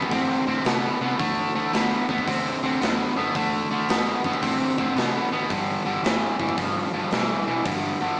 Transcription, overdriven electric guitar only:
0, 0, Header, 1, 2, 480
1, 0, Start_track
1, 0, Tempo, 538600
1, 1063, Time_signature, 4, 2, 24, 8
1, 7302, End_track
2, 0, Start_track
2, 0, Title_t, "Overdriven electric guitar"
2, 0, Program_c, 0, 29
2, 0, Note_on_c, 0, 59, 77
2, 92, Note_off_c, 0, 59, 0
2, 104, Note_on_c, 0, 50, 74
2, 111, Note_on_c, 0, 60, 91
2, 388, Note_off_c, 0, 50, 0
2, 392, Note_off_c, 0, 60, 0
2, 424, Note_on_c, 0, 50, 70
2, 426, Note_on_c, 0, 60, 77
2, 568, Note_off_c, 0, 50, 0
2, 570, Note_off_c, 0, 60, 0
2, 585, Note_on_c, 0, 50, 81
2, 591, Note_on_c, 0, 59, 105
2, 869, Note_off_c, 0, 50, 0
2, 872, Note_off_c, 0, 59, 0
2, 908, Note_on_c, 0, 50, 67
2, 911, Note_on_c, 0, 59, 69
2, 1051, Note_off_c, 0, 50, 0
2, 1052, Note_off_c, 0, 59, 0
2, 1065, Note_on_c, 0, 50, 88
2, 1070, Note_on_c, 0, 57, 105
2, 1349, Note_off_c, 0, 50, 0
2, 1352, Note_off_c, 0, 57, 0
2, 1382, Note_on_c, 0, 50, 73
2, 1386, Note_on_c, 0, 57, 76
2, 1528, Note_off_c, 0, 50, 0
2, 1530, Note_off_c, 0, 57, 0
2, 1542, Note_on_c, 0, 50, 77
2, 1545, Note_on_c, 0, 59, 86
2, 1828, Note_off_c, 0, 50, 0
2, 1830, Note_off_c, 0, 59, 0
2, 1862, Note_on_c, 0, 50, 67
2, 1863, Note_on_c, 0, 59, 81
2, 2008, Note_off_c, 0, 50, 0
2, 2009, Note_off_c, 0, 59, 0
2, 2024, Note_on_c, 0, 50, 78
2, 2032, Note_on_c, 0, 60, 89
2, 2309, Note_off_c, 0, 50, 0
2, 2313, Note_off_c, 0, 60, 0
2, 2344, Note_on_c, 0, 50, 61
2, 2349, Note_on_c, 0, 60, 80
2, 2489, Note_off_c, 0, 50, 0
2, 2492, Note_off_c, 0, 60, 0
2, 2504, Note_on_c, 0, 50, 84
2, 2508, Note_on_c, 0, 59, 93
2, 2789, Note_off_c, 0, 50, 0
2, 2791, Note_off_c, 0, 59, 0
2, 2820, Note_on_c, 0, 50, 78
2, 2828, Note_on_c, 0, 59, 79
2, 2967, Note_off_c, 0, 50, 0
2, 2971, Note_off_c, 0, 59, 0
2, 2987, Note_on_c, 0, 50, 91
2, 2992, Note_on_c, 0, 57, 90
2, 3271, Note_off_c, 0, 50, 0
2, 3273, Note_off_c, 0, 57, 0
2, 3303, Note_on_c, 0, 50, 78
2, 3308, Note_on_c, 0, 57, 77
2, 3449, Note_off_c, 0, 50, 0
2, 3452, Note_off_c, 0, 57, 0
2, 3471, Note_on_c, 0, 50, 77
2, 3475, Note_on_c, 0, 59, 92
2, 3753, Note_off_c, 0, 50, 0
2, 3755, Note_off_c, 0, 59, 0
2, 3789, Note_on_c, 0, 50, 78
2, 3793, Note_on_c, 0, 59, 82
2, 3932, Note_off_c, 0, 50, 0
2, 3934, Note_off_c, 0, 59, 0
2, 3946, Note_on_c, 0, 50, 87
2, 3952, Note_on_c, 0, 60, 89
2, 4230, Note_off_c, 0, 50, 0
2, 4233, Note_off_c, 0, 60, 0
2, 4259, Note_on_c, 0, 50, 70
2, 4263, Note_on_c, 0, 60, 74
2, 4407, Note_off_c, 0, 50, 0
2, 4409, Note_off_c, 0, 60, 0
2, 4420, Note_on_c, 0, 50, 83
2, 4423, Note_on_c, 0, 59, 86
2, 4707, Note_off_c, 0, 50, 0
2, 4708, Note_off_c, 0, 59, 0
2, 4741, Note_on_c, 0, 50, 63
2, 4745, Note_on_c, 0, 59, 64
2, 4888, Note_off_c, 0, 50, 0
2, 4890, Note_off_c, 0, 59, 0
2, 4898, Note_on_c, 0, 43, 86
2, 4905, Note_on_c, 0, 50, 96
2, 5186, Note_off_c, 0, 43, 0
2, 5189, Note_off_c, 0, 50, 0
2, 5220, Note_on_c, 0, 43, 74
2, 5224, Note_on_c, 0, 50, 92
2, 5367, Note_off_c, 0, 43, 0
2, 5369, Note_off_c, 0, 50, 0
2, 5382, Note_on_c, 0, 43, 86
2, 5388, Note_on_c, 0, 52, 91
2, 5667, Note_off_c, 0, 43, 0
2, 5671, Note_off_c, 0, 52, 0
2, 5698, Note_on_c, 0, 43, 69
2, 5699, Note_on_c, 0, 52, 69
2, 5841, Note_off_c, 0, 43, 0
2, 5846, Note_off_c, 0, 52, 0
2, 5852, Note_on_c, 0, 43, 79
2, 5860, Note_on_c, 0, 53, 72
2, 6142, Note_off_c, 0, 43, 0
2, 6147, Note_off_c, 0, 53, 0
2, 6177, Note_on_c, 0, 43, 64
2, 6183, Note_on_c, 0, 53, 70
2, 6325, Note_off_c, 0, 43, 0
2, 6328, Note_off_c, 0, 53, 0
2, 6345, Note_on_c, 0, 43, 88
2, 6349, Note_on_c, 0, 52, 91
2, 6629, Note_off_c, 0, 43, 0
2, 6631, Note_off_c, 0, 52, 0
2, 6657, Note_on_c, 0, 43, 63
2, 6663, Note_on_c, 0, 52, 68
2, 6805, Note_off_c, 0, 43, 0
2, 6808, Note_off_c, 0, 52, 0
2, 6819, Note_on_c, 0, 43, 76
2, 6825, Note_on_c, 0, 50, 98
2, 7105, Note_off_c, 0, 43, 0
2, 7109, Note_off_c, 0, 50, 0
2, 7134, Note_on_c, 0, 43, 76
2, 7136, Note_on_c, 0, 50, 87
2, 7283, Note_off_c, 0, 43, 0
2, 7284, Note_off_c, 0, 50, 0
2, 7302, End_track
0, 0, End_of_file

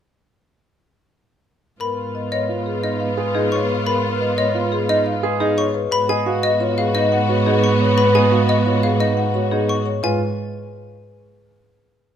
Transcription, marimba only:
0, 0, Header, 1, 2, 480
1, 0, Start_track
1, 0, Tempo, 342857
1, 2530, Time_signature, 6, 2, 24, 8
1, 17011, End_track
2, 0, Start_track
2, 0, Title_t, "Marimba"
2, 0, Program_c, 0, 12
2, 2521, Note_on_c, 0, 70, 73
2, 2839, Note_off_c, 0, 70, 0
2, 3008, Note_on_c, 0, 75, 54
2, 3245, Note_on_c, 0, 73, 68
2, 3321, Note_off_c, 0, 75, 0
2, 3560, Note_off_c, 0, 73, 0
2, 3725, Note_on_c, 0, 68, 54
2, 4040, Note_off_c, 0, 68, 0
2, 4205, Note_on_c, 0, 77, 61
2, 4443, Note_on_c, 0, 71, 58
2, 4520, Note_off_c, 0, 77, 0
2, 4686, Note_on_c, 0, 68, 85
2, 4760, Note_off_c, 0, 71, 0
2, 4927, Note_on_c, 0, 73, 64
2, 5001, Note_off_c, 0, 68, 0
2, 5166, Note_on_c, 0, 71, 59
2, 5241, Note_off_c, 0, 73, 0
2, 5408, Note_on_c, 0, 70, 81
2, 5480, Note_off_c, 0, 71, 0
2, 5721, Note_off_c, 0, 70, 0
2, 5888, Note_on_c, 0, 75, 65
2, 6122, Note_on_c, 0, 73, 79
2, 6201, Note_off_c, 0, 75, 0
2, 6439, Note_off_c, 0, 73, 0
2, 6607, Note_on_c, 0, 68, 73
2, 6921, Note_off_c, 0, 68, 0
2, 7085, Note_on_c, 0, 77, 71
2, 7330, Note_on_c, 0, 71, 75
2, 7400, Note_off_c, 0, 77, 0
2, 7565, Note_on_c, 0, 68, 95
2, 7642, Note_off_c, 0, 71, 0
2, 7804, Note_on_c, 0, 73, 69
2, 7880, Note_off_c, 0, 68, 0
2, 8041, Note_on_c, 0, 71, 68
2, 8120, Note_off_c, 0, 73, 0
2, 8265, Note_off_c, 0, 71, 0
2, 8282, Note_on_c, 0, 71, 101
2, 8528, Note_on_c, 0, 75, 72
2, 8599, Note_off_c, 0, 71, 0
2, 8768, Note_on_c, 0, 77, 76
2, 8841, Note_off_c, 0, 75, 0
2, 9001, Note_on_c, 0, 75, 79
2, 9081, Note_off_c, 0, 77, 0
2, 9244, Note_on_c, 0, 73, 79
2, 9319, Note_off_c, 0, 75, 0
2, 9489, Note_on_c, 0, 68, 69
2, 9560, Note_off_c, 0, 73, 0
2, 9724, Note_on_c, 0, 75, 89
2, 9802, Note_off_c, 0, 68, 0
2, 9966, Note_on_c, 0, 78, 75
2, 10040, Note_off_c, 0, 75, 0
2, 10208, Note_on_c, 0, 73, 62
2, 10281, Note_off_c, 0, 78, 0
2, 10449, Note_on_c, 0, 68, 91
2, 10521, Note_off_c, 0, 73, 0
2, 10687, Note_on_c, 0, 75, 61
2, 10762, Note_off_c, 0, 68, 0
2, 10929, Note_on_c, 0, 73, 68
2, 11001, Note_off_c, 0, 75, 0
2, 11164, Note_on_c, 0, 71, 81
2, 11242, Note_off_c, 0, 73, 0
2, 11480, Note_off_c, 0, 71, 0
2, 11644, Note_on_c, 0, 77, 60
2, 11880, Note_on_c, 0, 75, 82
2, 11960, Note_off_c, 0, 77, 0
2, 12124, Note_on_c, 0, 73, 63
2, 12198, Note_off_c, 0, 75, 0
2, 12363, Note_on_c, 0, 68, 63
2, 12440, Note_off_c, 0, 73, 0
2, 12598, Note_on_c, 0, 75, 82
2, 12680, Note_off_c, 0, 68, 0
2, 12838, Note_on_c, 0, 78, 74
2, 12918, Note_off_c, 0, 75, 0
2, 13079, Note_on_c, 0, 73, 68
2, 13158, Note_off_c, 0, 78, 0
2, 13321, Note_on_c, 0, 68, 84
2, 13398, Note_off_c, 0, 73, 0
2, 13562, Note_on_c, 0, 75, 58
2, 13639, Note_off_c, 0, 68, 0
2, 13801, Note_on_c, 0, 73, 62
2, 13879, Note_off_c, 0, 75, 0
2, 14043, Note_on_c, 0, 71, 89
2, 14119, Note_off_c, 0, 73, 0
2, 14270, Note_off_c, 0, 71, 0
2, 17011, End_track
0, 0, End_of_file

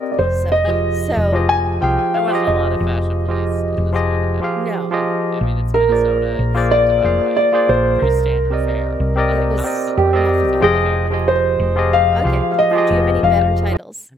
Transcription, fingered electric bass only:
0, 0, Header, 1, 2, 480
1, 0, Start_track
1, 0, Tempo, 652174
1, 140, Time_signature, 4, 2, 24, 8
1, 10134, End_track
2, 0, Start_track
2, 0, Title_t, "Fingered electric bass"
2, 0, Program_c, 0, 33
2, 137, Note_on_c, 0, 29, 88
2, 826, Note_off_c, 0, 29, 0
2, 860, Note_on_c, 0, 29, 86
2, 1308, Note_off_c, 0, 29, 0
2, 1342, Note_on_c, 0, 36, 79
2, 1446, Note_off_c, 0, 36, 0
2, 1821, Note_on_c, 0, 29, 84
2, 2020, Note_off_c, 0, 29, 0
2, 2064, Note_on_c, 0, 29, 92
2, 2749, Note_off_c, 0, 29, 0
2, 2780, Note_on_c, 0, 29, 91
2, 3227, Note_off_c, 0, 29, 0
2, 3981, Note_on_c, 0, 34, 92
2, 4668, Note_off_c, 0, 34, 0
2, 4702, Note_on_c, 0, 34, 88
2, 5148, Note_off_c, 0, 34, 0
2, 5183, Note_on_c, 0, 29, 82
2, 5286, Note_off_c, 0, 29, 0
2, 5661, Note_on_c, 0, 34, 92
2, 5860, Note_off_c, 0, 34, 0
2, 5903, Note_on_c, 0, 36, 97
2, 6589, Note_off_c, 0, 36, 0
2, 6624, Note_on_c, 0, 36, 96
2, 7069, Note_off_c, 0, 36, 0
2, 7342, Note_on_c, 0, 41, 82
2, 7710, Note_off_c, 0, 41, 0
2, 7710, Note_on_c, 0, 36, 84
2, 7801, Note_off_c, 0, 36, 0
2, 7819, Note_on_c, 0, 29, 98
2, 8507, Note_off_c, 0, 29, 0
2, 8535, Note_on_c, 0, 29, 95
2, 8985, Note_off_c, 0, 29, 0
2, 9016, Note_on_c, 0, 36, 79
2, 9123, Note_off_c, 0, 36, 0
2, 9497, Note_on_c, 0, 29, 86
2, 9698, Note_off_c, 0, 29, 0
2, 9736, Note_on_c, 0, 29, 98
2, 10134, Note_off_c, 0, 29, 0
2, 10134, End_track
0, 0, End_of_file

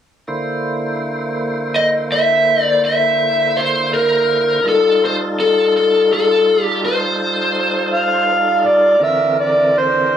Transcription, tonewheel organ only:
0, 0, Header, 1, 2, 480
1, 0, Start_track
1, 0, Tempo, 726392
1, 188, Time_signature, 12, 3, 24, 8
1, 6718, End_track
2, 0, Start_track
2, 0, Title_t, "Tonewheel organ"
2, 0, Program_c, 0, 16
2, 182, Note_on_c, 0, 58, 60
2, 184, Note_on_c, 0, 64, 55
2, 185, Note_on_c, 0, 50, 60
2, 188, Note_on_c, 0, 72, 60
2, 3040, Note_off_c, 0, 58, 0
2, 3041, Note_off_c, 0, 64, 0
2, 3042, Note_off_c, 0, 50, 0
2, 3043, Note_off_c, 0, 72, 0
2, 3061, Note_on_c, 0, 69, 61
2, 3064, Note_on_c, 0, 55, 63
2, 3067, Note_on_c, 0, 63, 60
2, 3067, Note_on_c, 0, 65, 66
2, 5919, Note_off_c, 0, 69, 0
2, 5920, Note_off_c, 0, 55, 0
2, 5922, Note_off_c, 0, 63, 0
2, 5922, Note_off_c, 0, 65, 0
2, 5942, Note_on_c, 0, 70, 65
2, 5943, Note_on_c, 0, 60, 67
2, 5946, Note_on_c, 0, 50, 64
2, 5946, Note_on_c, 0, 52, 65
2, 6718, Note_off_c, 0, 50, 0
2, 6718, Note_off_c, 0, 52, 0
2, 6718, Note_off_c, 0, 60, 0
2, 6718, Note_off_c, 0, 70, 0
2, 6718, End_track
0, 0, End_of_file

